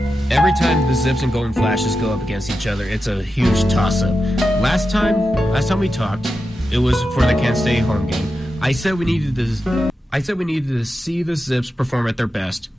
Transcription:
Already playing: C#2 B4 F5
0.37 F5 G#5
0.61 B3, brush sweep, snare, hi-hat pedal
0.65 F4 A4
1.54 G#1 B3 F4, brush sweep
1.59 A4
2.49 brush sweep, snare, hi-hat pedal
3.42 F#1 F#3, brush sweep, snare
3.46 A3 E4
4.38 D#5, brush sweep, snare, hi-hat pedal
5.00 A3 E4, muted upright bass stroke
5.31 A1, brush sweep
5.37 A4 C#5
6.25 brush sweep, snare, hi-hat pedal
6.59 C#2
6.89 E2 B4
7.18 D#2 D#3 A3 C#4, brush sweep, snare
7.22 F#4 D#5
8.12 brush sweep, snare, hi-hat pedal
8.75 muted upright bass stroke
9.04 G#1, brush sweep
9.66 F#3
9.72 C4
9.77 D#4

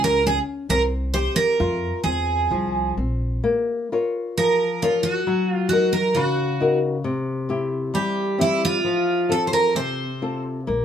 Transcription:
Already playing: C#2 C#4
0.04 A#4
0.26 C#4 G#4
0.69 C2 C4 A#4
1.14 G4 C5
1.36 A#4
1.60 F2 F4
2.04 E2 C4 G#4
2.51 C2 F3
2.97 A#1 C4
3.44 A#3
3.92 F4 A#4 C#5
4.38 F3 A#4
4.82 F4 A#4 C#5
5.03 F#4
5.27 F#3
5.51 F4
5.69 D#4 F#4 A#4
5.93 A#4
6.15 C#3 F#4
6.60 D#4 F#4 A#4
7.04 C3
7.49 C4 E4 G4
7.94 G3 G4
8.38 C4 E4 G4
8.65 F4
8.84 F3
9.29 C4 F4 A4
9.47 C5
9.53 A#4
9.75 C3 C5
10.22 C4 F4 A4
10.67 A#1 A#3

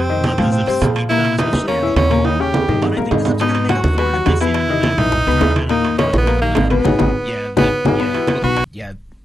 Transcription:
Already playing: F2 C4
0.10 D#3 D#4 D#5, high conga
0.24 high conga, high timbale, low timbale
0.38 A2 F3 F4 F5, low conga, high timbale
0.52 C4, high conga
0.67 G2 C3 C4 C5, high conga, high timbale
0.82 A#2 F3 F4 F5, high conga, high timbale, low timbale
0.96 high timbale
1.09 A#2 A#3 E4 A#4, high conga, high timbale
1.24 high conga, high timbale
1.39 E3 D#4 E4 E5, high conga, high timbale, low timbale
1.53 E2, high conga
1.67 A#3 C#4 A#4 A#5, high conga, high timbale
1.82 E3 E4 E5, high conga
1.96 D#2 C#4, high conga, high timbale, low timbale
2.10 A#2 A#3 A#4, high conga, high timbale
2.25 D#4, high conga, high timbale
2.40 C#3 C#4 G4 C#5, high conga
2.54 high conga, low timbale
2.68 G2 D#3 D#4 D#5, low conga
2.82 high conga, low timbale
2.97 G2 A#2 A#3 A#4, high conga, low timbale
3.11 G#2 D#3 D#4 D#5, high conga, low timbale
3.25 high conga, low timbale
3.40 B2 B3 D#4 B4, high bongo, high conga, high timbale
3.55 high bongo, high conga, high timbale
3.69 F#3 F#4 F#5, high bongo, high conga, high timbale, low timbale
3.84 D#2, high bongo, high conga
3.98 B3 F#4 B4 B5, high bongo, high conga, high timbale
4.13 F#3 F#4 F#5, high conga
4.26 E2, high bongo, low bongo, high conga, high timbale, low timbale
4.40 B2 B3 E4 B4, high bongo, high timbale
4.54 high bongo, high conga, high timbale
4.69 D#3 D#4 D#5, high bongo, high conga
4.83 high bongo, high conga, high timbale, low timbale
4.98 B1 E3 D#4 E4 E5, high bongo, low conga, high timbale
5.12 high bongo, high conga, low conga
5.27 C#2 B2 B3 B4, high conga, high timbale
5.41 D#2 E3 E4 E5, high bongo, low bongo, high conga, high timbale, low timbale
5.55 high bongo, high conga, high timbale
5.69 A#2 A#3 D#4 A#4, high bongo, high conga, high timbale
5.85 high bongo, high conga, high timbale
5.98 D#3 C#4 D#4 D#5, high bongo, high conga, high timbale, low timbale
6.13 A#1, high conga
6.17 B3
6.27 A#3 A#4 A#5, high bongo, high timbale
6.41 D#3 A#3 D#4 D#5, high conga
6.55 G#1, high bongo, low bongo, high conga, high timbale, low timbale
6.70 B2 B3 B4, high bongo, high conga, high timbale
6.84 G#1 D#4 F#4 G#4, high bongo, high conga, high timbale
6.98 G#1 D#4 F#4 G#4, high bongo, high conga, high timbale
7.57 G#1 B3 D#4 F#4 G#4, high bongo, high conga, high timbale
7.85 G#1 B3 D#4 F#4 G#4, high bongo, high conga, high timbale
8.00 B2 B3 B4, high bongo, high conga
8.14 E3 E4 F#4, high bongo, high conga, high timbale
8.27 high bongo, high conga, high timbale
8.42 B1 B2 B3 F#4 B4, high bongo, high conga
8.57 high bongo, high conga, high timbale

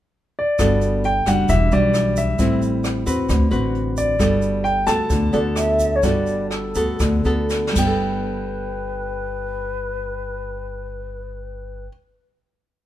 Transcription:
0.39 D5
0.59 G1 G3 B3 F#4 A4, kick, cross-stick, closed hi-hat, shaker
0.81 closed hi-hat, shaker
1.04 G5, closed hi-hat
1.26 F#1 G3 D4 F#4 F#5, kick, cross-stick, closed hi-hat, shaker
1.49 E1 E3 E5, kick, closed hi-hat, shaker
1.71 B1 G3 D4 F#4 D5, closed hi-hat, shaker
1.94 cross-stick, closed hi-hat, shaker
2.16 E5, kick, closed hi-hat, shaker
2.38 A1 A2 G3 C4 E4, kick, closed hi-hat, shaker
2.62 closed hi-hat, shaker
2.84 cross-stick, closed hi-hat, shaker
3.06 E2 C4 F#4 B4, kick, closed hi-hat, shaker
3.29 D2 D3, kick, cross-stick, closed hi-hat, shaker
3.51 A1 C4 F#4 B4, closed hi-hat, shaker
3.75 closed hi-hat
3.97 D5, kick, closed hi-hat, shaker
4.19 G1 G3 B3 F#4 A4, kick, cross-stick, closed hi-hat, shaker
4.42 closed hi-hat, shaker
4.64 G5, closed hi-hat
4.86 D2 B3 F#4 A4 A5, kick, cross-stick, closed hi-hat, shaker
5.10 D2 D3, kick, closed hi-hat, shaker
5.33 D2 B3 F#4 A4 D5, closed hi-hat, shaker
5.56 E5, cross-stick, closed hi-hat, shaker
5.79 kick, closed hi-hat, shaker
5.96 C#5
6.03 G1 G3 B3 F#4 A4 D5, kick, closed hi-hat, shaker
6.27 closed hi-hat, shaker
6.51 A4, cross-stick, closed hi-hat
6.75 D2 B3 F#4 A4, kick, closed hi-hat, shaker
7.00 D2 D3, kick, cross-stick, closed hi-hat, shaker
7.24 D2 B3 F#4 A4, closed hi-hat, shaker
7.50 snare, shaker
7.67 snare
7.72 G3
7.76 G1 B3 B4 G5, kick, crash, shaker
7.87 A4

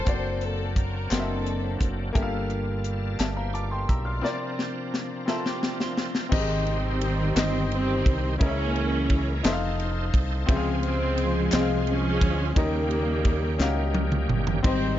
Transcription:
Already playing: A4 C5
0.05 F#1 F#3 A#3 C4 D4 F#4 D5, kick, closed hi-hat
0.41 A4, closed hi-hat
0.76 A#4, kick, closed hi-hat
1.10 F#1 A#3 C4 D4 F#4 A4 D#5, snare, clap, closed hi-hat
1.19 E5
1.46 closed hi-hat
1.81 F#1, kick, closed hi-hat
2.13 G1 G2 G3 A#3 F4 G4 G#4 A4 E5, kick, closed hi-hat
2.22 A4 F5
2.50 closed hi-hat
2.84 closed hi-hat
3.20 G1 E5 A5, snare, clap, closed hi-hat
3.36 E4 C5 F5 A#5
3.53 F4 D5 A5 D6, closed hi-hat
3.71 A4 F5 G5 C6
3.88 B1 G4 E5 A#5 E6, kick, closed hi-hat
4.05 F4 D5 C6 F6
4.21 C3 F3 C4 D4 F4 A4 A#4 D5, snare
4.28 A#4
4.59 snare
4.94 snare
5.26 C4 F4 A4 A#4 E5, snare
5.46 G4, snare
5.63 snare
5.80 F4, snare
5.98 snare
6.15 snare
6.29 G#1 G#2 D#3 C4 D#4 G4 C5, kick, crash
6.33 C3 D#3 G#3 D#5
6.67 D#3 G3 C4, ride
7.01 ride
7.35 G1 C4 D#4 G4 C5 D#5, snare, clap, ride
7.71 D#3 G3 C4, ride
8.06 C2, kick, ride
8.38 C#2 C#3 G#3 A#3 C#4 E4 G#4 A#4 D#5, kick, ride
8.42 E3 A#3
8.48 E5
8.76 ride
9.10 kick, ride
9.43 F1 D#4 A4 C5 E5, snare, clap, ride
9.53 F5
9.80 ride
10.14 C2, kick, ride
10.47 C#2 C3 F3 G#3 C4 F4 G#4 C5 E5, kick, ride
10.56 F5
10.83 F3 G#3 C4, ride
11.18 ride
11.51 C2 G#3 C4 F4 G#4 C5 D#5, snare, clap, ride
11.61 F5
11.87 F3 G#3 C#4, ride
12.21 D2, kick, ride
12.55 D#2 C#3 D#3 G3 A#3 C#4 D#4 F#4 G4 A#4 D#5, kick, ride
12.65 G4
12.91 ride
13.25 kick, ride
13.59 C#2 C#4 D#4 F#4 A#4 F5, snare, clap
13.67 G4
13.94 high tom
14.12 mid tom
14.29 G1, mid tom
14.47 floor tom
14.63 G#1 G#2 G3 C4 D#4 G4 C5 D#5, kick, ride
14.67 D#3

